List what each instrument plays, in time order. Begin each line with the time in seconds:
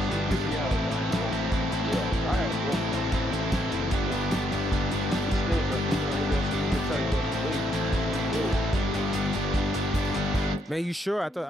Already playing: overdriven electric guitar G3 B3 D4, tonewheel organ G4 B4 A5
0.10 picked electric bass G1, overdriven electric guitar G2 D3 G3 B3 D4 G4, closed hi-hat
0.29 picked electric bass G#1, overdriven electric guitar G2 D3 G3 B3 D4 G4, kick, snare, closed hi-hat, tambourine
0.50 picked electric bass A1, overdriven electric guitar A2 E3 C4 E4 A4, tonewheel organ A4 C5 B5, closed hi-hat
0.70 picked electric bass A1, overdriven electric guitar A2 E3 C4 E4 A4, kick, closed hi-hat
0.91 picked electric bass A1, overdriven electric guitar A2 E3 C4 E4 A4, closed hi-hat
1.10 picked electric bass A1, overdriven electric guitar A2 E3 C4 E4 A4, snare, closed hi-hat, tambourine
1.30 picked electric bass A1, overdriven electric guitar A2 E3 C4 E4 A4, closed hi-hat
1.51 picked electric bass A1, overdriven electric guitar A2 E3 C4 E4 A4, kick, closed hi-hat
1.71 picked electric bass A1, overdriven electric guitar A2 E3 C4 E4 A4, closed hi-hat
1.91 picked electric bass A1, overdriven electric guitar A2 E3 C4 E4 A4, snare, closed hi-hat, tambourine
2.11 picked electric bass A1, overdriven electric guitar A2 E3 C4 E4 A4, kick, closed hi-hat
2.31 picked electric bass A1, overdriven electric guitar A2 E3 C4 E4 A4, kick, closed hi-hat
2.51 picked electric bass A1, overdriven electric guitar A2 E3 C4 E4 A4, closed hi-hat
2.72 picked electric bass A1, overdriven electric guitar A2 E3 C4 E4 A4, snare, closed hi-hat, tambourine
2.92 picked electric bass A1, overdriven electric guitar A2 E3 C4 E4 A4, closed hi-hat
3.12 picked electric bass A1, overdriven electric guitar A2 E3 C4 E4 A4, kick, closed hi-hat
3.32 picked electric bass A1, overdriven electric guitar A2 E3 C4 E4 A4, closed hi-hat
3.52 picked electric bass A1, overdriven electric guitar A2 E3 C4 E4 A4, kick, snare, closed hi-hat, tambourine
3.71 picked electric bass F#1, overdriven electric guitar A2 E3 C4 E4 A4, closed hi-hat
3.90 picked electric bass G1, overdriven electric guitar G2 D3 G3 B3 D4 G4, tonewheel organ G4 B4 A5, kick, closed hi-hat, tambourine
4.11 picked electric bass G1, overdriven electric guitar G2 D3 G3 B3 D4 G4, closed hi-hat, tambourine
4.23 tambourine
4.31 picked electric bass G1, overdriven electric guitar G2 D3 G3 B3 D4 G4, snare, closed hi-hat, tambourine
4.50 picked electric bass G1, overdriven electric guitar G2 D3 G3 B3 D4 G4, closed hi-hat, tambourine
4.71 picked electric bass G1, overdriven electric guitar G2 D3 G3 B3 D4 G4, kick, closed hi-hat, tambourine
4.91 picked electric bass G1, overdriven electric guitar G2 D3 G3 B3 D4 G4, closed hi-hat, tambourine
5.11 picked electric bass G1, overdriven electric guitar G2 D3 G3 B3 D4 G4, snare, closed hi-hat, tambourine
5.22 tambourine
5.31 picked electric bass G1, overdriven electric guitar G2 D3 G3 B3 D4 G4, kick, closed hi-hat
5.51 picked electric bass G1, overdriven electric guitar G2 D3 G3 B3 D4 G4, kick, closed hi-hat, tambourine
5.72 picked electric bass G1, overdriven electric guitar G2 D3 G3 B3 D4 G4, closed hi-hat, tambourine
5.91 picked electric bass G1, overdriven electric guitar G2 D3 G3 B3 D4 G4, snare, closed hi-hat, tambourine
6.11 picked electric bass G1, overdriven electric guitar G2 D3 G3 B3 D4 G4, closed hi-hat, tambourine
6.23 tambourine
6.31 picked electric bass G1, overdriven electric guitar G2 D3 G3 B3 D4 G4, kick, closed hi-hat, tambourine
6.51 picked electric bass G1, overdriven electric guitar G2 D3 G3 B3 D4 G4, closed hi-hat, tambourine
6.71 picked electric bass G1, overdriven electric guitar G2 D3 G3 B3 D4 G4, kick, snare, closed hi-hat, tambourine
6.84 tambourine
6.92 picked electric bass A1, overdriven electric guitar A2 E3 C4 E4 A4, tonewheel organ A4 C5 B5, closed hi-hat
7.12 picked electric bass A1, overdriven electric guitar A2 E3 C4 E4 A4, kick, closed hi-hat, tambourine
7.32 picked electric bass A1, overdriven electric guitar A2 E3 C4 E4 A4, closed hi-hat, tambourine
7.52 picked electric bass A1, overdriven electric guitar A2 E3 C4 E4 A4, closed hi-hat, tambourine
7.72 picked electric bass A1, overdriven electric guitar A2 E3 C4 E4 A4, closed hi-hat, tambourine
7.92 picked electric bass A1, overdriven electric guitar A2 E3 C4 E4 A4, kick, closed hi-hat, tambourine
8.12 picked electric bass A1, overdriven electric guitar A2 E3 C4 E4 A4, closed hi-hat, tambourine
8.25 tambourine
8.33 picked electric bass A1, overdriven electric guitar A2 E3 C4 E4 A4, closed hi-hat, tambourine
8.45 tambourine
8.53 picked electric bass A1, overdriven electric guitar A2 E3 C4 E4 A4, kick, closed hi-hat
8.70 picked electric bass G1, overdriven electric guitar G2, tonewheel organ G4 F#5, kick, closed hi-hat
8.74 overdriven electric guitar D3 G3 B3 D4 G4
8.94 picked electric bass G1, overdriven electric guitar G2 D3 G3 B3 D4 G4, closed hi-hat, tambourine
9.05 tambourine
9.13 picked electric bass G1, overdriven electric guitar G2 D3 G3 B3 D4 G4, closed hi-hat, tambourine
9.25 tambourine
9.33 picked electric bass G1, overdriven electric guitar G2 D3 G3 B3 D4 G4, closed hi-hat, tambourine
9.54 picked electric bass G1, overdriven electric guitar G2 D3 G3 B3 D4 G4, kick, closed hi-hat, tambourine
9.65 tambourine
9.74 picked electric bass G1, overdriven electric guitar G2 D3 G3 B3 D4 G4, closed hi-hat, tambourine
9.85 tambourine
9.94 picked electric bass G1, overdriven electric guitar G2 D3 G3 B3 D4 G4, kick, closed hi-hat, tambourine
10.05 tambourine
10.14 picked electric bass G1, overdriven electric guitar G2 D3 G3 B3 D4 G4, closed hi-hat
10.24 tambourine
10.33 picked electric bass G1, overdriven electric guitar G3 B3 D4 B4, tonewheel organ G3 F#4 B4, kick, crash, tambourine